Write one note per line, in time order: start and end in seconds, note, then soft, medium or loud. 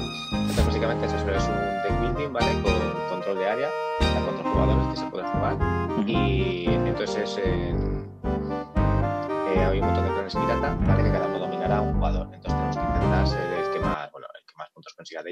0.00 0.80 D#6 medium
0.31 0.54 G#1 medium
0.31 0.54 G#2 soft
0.31 0.54 D#3 soft
0.31 0.54 G#3 soft
0.31 0.54 C4 soft
0.31 0.54 C4 medium
0.31 0.54 D#4 soft
0.31 0.54 G#4 soft
0.31 0.54 G#4 medium
0.56 1.32 D#1 medium
0.56 1.32 D#2 medium
0.56 1.31 D#3 medium
0.56 1.32 G#3 medium
0.56 1.32 C4 medium
0.56 1.32 D#4 medium
0.56 1.32 G#4 medium
0.56 1.33 G#4 medium
1.09 1.22 D#5 medium
1.09 1.21 G5 medium
1.34 1.58 A#1 medium
1.34 1.59 A#2 medium
1.34 1.58 D3 soft
1.34 1.59 F3 soft
1.34 1.59 A#3 soft
1.34 1.58 D4 medium
1.34 1.58 F4 soft
1.34 1.59 F4 soft
1.34 1.58 A#4 medium
1.34 2.10 D5 medium
1.34 2.10 F5 medium
1.88 2.10 F1 medium
1.88 2.11 F1 medium
1.88 2.11 F2 medium
1.88 2.10 D3 soft
1.88 2.10 F3 soft
1.88 2.11 A#3 soft
1.88 2.10 D4 medium
1.88 2.10 F4 soft
1.88 2.11 F4 soft
1.88 2.10 A#4 medium
2.15 2.27 C5 medium
2.15 2.27 D#5 medium
2.39 2.60 D#2 medium
2.39 2.57 A#2 medium
2.39 2.57 D#3 medium
2.39 2.57 G3 medium
2.39 2.57 A#3 medium
2.39 2.57 D#4 medium
2.39 2.57 G4 medium
2.39 2.52 A#4 medium
2.39 2.51 D5 medium
2.39 2.57 G5 medium
2.39 2.57 A#5 medium
2.39 2.57 D#6 medium
2.65 2.87 D#2 medium
2.65 2.84 A#2 medium
2.65 2.84 D#3 medium
2.65 2.84 G3 medium
2.65 2.83 A#3 medium
2.65 2.83 D#4 medium
2.65 2.83 G4 loud
2.65 2.79 G#4 medium
2.65 2.80 C5 medium
2.65 2.83 G5 medium
2.65 2.83 A#5 medium
2.65 2.82 D#6 medium
2.79 2.92 A#4 medium
2.79 2.92 D5 medium
2.94 3.18 A#4 medium
2.94 3.18 D#5 medium
3.20 3.32 C5 medium
3.20 3.32 D#5 medium
3.35 3.47 A#4 medium
3.35 3.47 D5 medium
3.49 4.25 A#4 medium
3.49 4.25 D#5 medium
4.00 4.20 D#2 medium
4.00 4.18 A#2 medium
4.00 4.18 D#3 medium
4.00 4.18 G3 medium
4.00 4.39 G3 medium
4.00 4.18 A#3 medium
4.00 4.17 D#4 loud
4.00 4.17 G4 medium
4.00 4.18 G5 medium
4.00 4.18 A#5 medium
4.00 4.18 D#6 medium
4.04 4.40 C4 medium
4.43 4.91 C4 medium
4.43 4.92 D#4 medium
4.54 4.76 C2 medium
4.54 4.77 C2 medium
4.54 4.77 C3 medium
4.54 4.77 D#3 medium
4.54 4.76 G3 medium
4.54 4.77 C4 medium
4.54 4.77 G4 medium
4.96 5.07 C4 medium
4.96 5.08 D#4 medium
5.23 5.46 D4 medium
5.23 5.49 F4 medium
5.34 5.56 G1 medium
5.34 5.56 G2 medium
5.34 5.56 D#3 soft
5.34 5.56 G3 soft
5.34 5.56 C4 soft
5.34 5.56 G4 medium
5.48 5.54 D#4 medium
5.48 5.54 G4 medium
5.60 5.83 F2 medium
5.60 5.83 C3 soft
5.60 5.83 F3 medium
5.60 5.83 G#3 soft
5.60 5.85 F4 medium
5.60 5.84 F4 medium
5.60 5.85 G#4 loud
5.88 6.00 D#4 medium
5.88 6.00 G4 medium
6.13 6.36 C2 medium
6.13 6.36 C3 medium
6.13 6.35 F3 soft
6.13 6.36 G#3 soft
6.13 6.26 C4 medium
6.13 6.36 F4 medium
6.13 6.26 F4 medium
6.38 6.51 G3 medium
6.38 6.50 A#3 medium
6.65 6.89 A#1 medium
6.65 6.89 A#2 medium
6.65 6.88 D3 medium
6.65 6.91 F3 medium
6.65 6.89 F3 medium
6.65 6.89 A#3 medium
6.65 6.93 C4 medium
6.65 6.89 F4 medium
6.93 6.99 A#3 medium
6.93 6.99 D4 medium
7.06 7.55 G3 medium
7.06 7.55 A#3 medium
7.45 7.67 F1 medium
7.45 7.68 F1 medium
7.45 7.68 F2 medium
7.45 7.68 D3 soft
7.45 7.68 F3 soft
7.45 7.68 A#3 soft
7.45 7.68 F4 medium
7.71 7.93 G1 medium
7.71 7.94 G1 medium
7.71 7.94 G2 medium
7.71 7.94 D3 soft
7.71 7.94 G3 soft
7.71 7.94 B3 soft
7.71 7.94 G4 medium
8.24 8.46 D2 medium
8.24 8.47 D3 medium
8.24 8.36 G3 medium
8.24 8.46 G3 soft
8.24 8.35 B3 medium
8.24 8.47 B3 soft
8.24 8.47 G4 medium
8.50 8.62 B3 medium
8.50 8.61 D4 medium
8.75 8.98 G1 loud
8.75 8.99 G1 medium
8.75 8.99 G2 medium
8.75 8.99 D#3 medium
8.75 8.99 G3 medium
8.75 9.00 C4 medium
8.75 8.99 C4 medium
8.75 9.00 D#4 medium
8.75 8.99 G4 medium
9.02 9.27 D4 medium
9.02 9.27 F4 medium
9.28 9.53 D#4 medium
9.28 9.53 G4 loud
9.55 9.77 G1 medium
9.55 9.78 G1 medium
9.55 9.77 G2 medium
9.55 9.77 D#3 soft
9.55 9.77 G3 soft
9.55 9.77 C4 soft
9.55 9.68 F4 medium
9.55 9.77 G4 medium
9.55 9.68 G#4 loud
9.81 10.03 F2 medium
9.81 10.04 F2 medium
9.81 10.04 F3 medium
9.81 10.04 A3 soft
9.81 10.04 C4 soft
9.81 10.06 F4 medium
9.81 10.08 A4 loud
9.81 10.04 A4 medium
10.08 10.20 G4 medium
10.08 10.20 A#4 medium
10.34 10.56 C2 medium
10.34 10.58 C2 medium
10.34 10.57 C3 medium
10.34 10.57 F3 soft
10.34 10.57 A3 soft
10.34 10.57 C4 soft
10.34 10.59 A4 medium
10.34 10.57 A4 medium
10.34 10.59 C5 loud
10.60 10.73 F4 medium
10.60 10.72 A4 medium
10.67 10.71 E1 soft
10.67 10.74 E2 medium
10.72 10.79 F1 medium
10.72 10.81 F2 medium
10.80 10.85 F#1 medium
10.80 10.88 F#2 medium
10.85 11.08 G1 medium
10.85 11.10 G1 medium
10.85 11.10 G2 medium
10.85 11.10 D3 medium
10.85 11.10 G3 medium
10.85 11.10 B3 medium
10.85 11.37 D4 medium
10.85 11.10 G4 medium
10.85 11.37 G4 loud
11.40 11.90 G3 medium
11.40 11.90 B3 medium
11.65 11.88 D2 medium
11.65 11.90 D2 medium
11.65 11.90 D3 medium
11.65 11.89 G3 soft
11.65 11.90 B3 soft
11.65 11.90 G4 medium
11.92 12.15 G1 medium
11.92 12.16 G1 medium
11.92 12.16 G2 medium
11.92 12.16 D3 soft
11.92 12.16 G3 soft
11.92 12.16 B3 soft
11.92 12.16 G4 soft
12.47 12.70 D2 medium
12.47 12.70 D3 medium
12.47 12.70 G3 soft
12.47 12.73 B3 medium
12.47 12.70 B3 soft
12.47 12.72 D4 medium
12.47 12.70 G4 soft
12.75 13.00 D4 medium
12.75 13.03 F4 medium
12.81 12.88 A1 soft
12.81 12.88 A1 medium
12.88 12.95 A#1 medium
12.88 12.94 A#1 medium
12.95 13.01 B1 medium
12.95 13.00 B1 medium
13.00 13.24 C2 medium
13.00 13.25 C2 medium
13.00 13.25 C3 medium
13.00 13.25 D#3 medium
13.00 13.25 C4 medium
13.00 13.23 D4 medium
13.00 13.25 D4 medium
13.00 13.23 D#4 medium
13.00 13.29 G4 medium
13.00 13.25 G4 medium
13.00 13.24 C5 medium
13.04 13.28 D#4 medium
13.30 13.55 G#4 medium
13.30 13.54 C5 medium
13.56 13.81 G4 medium
13.56 13.83 D5 loud
13.81 13.94 G1 medium
13.81 13.94 G2 medium
13.81 13.94 D#3 soft
13.81 13.94 C4 soft
13.81 13.94 D4 medium
13.81 13.94 D4 soft
13.81 13.94 D#4 soft
13.81 13.94 G4 medium
13.81 13.94 C5 medium
13.81 13.94 D#5 loud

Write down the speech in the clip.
Entonces, básicamente es eso, es un deck building, ¿vale? Con control de área, hasta cuatro jugadores que se puede jugar. Y entonces en, eh, hay un montón de clanes pirata, ¿vale? Que cada uno dominará a un jugador. Entonces tenemos que intentar ser el que más, bueno, el que más puntos consiga de